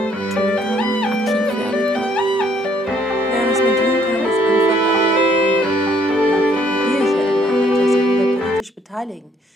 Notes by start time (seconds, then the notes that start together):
Already playing: G3 A3 B3 G4 A4 C5
0.13 G2 G3 B4
0.36 G4 D5
0.58 A3 B3 G5
0.80 G4 B5
1.04 B3 G5
1.27 C4 D5
1.50 B3 G4 B4
1.72 G3 D5
1.95 B3 G5
2.18 G4 B5
2.40 B3 G5
2.64 G3 D5
2.87 C2 C4 A4 C5
3.10 G4
3.33 E4 G4
3.55 G4
3.78 E4 F4
4.01 F4
4.24 E4 G4 A4
4.47 G3
4.69 E4 A4 B4
4.94 G4
5.15 E4 G4 C5
5.41 G3
5.63 G2 D4 B4
5.87 G4
6.09 B3 A4
6.33 G4
6.55 B3 G4 B4
6.80 C4
7.01 B3 D4 G4 B4
7.25 G3
7.49 B3
7.72 G4
7.94 B3
8.17 G3
8.39 F2 C4 A4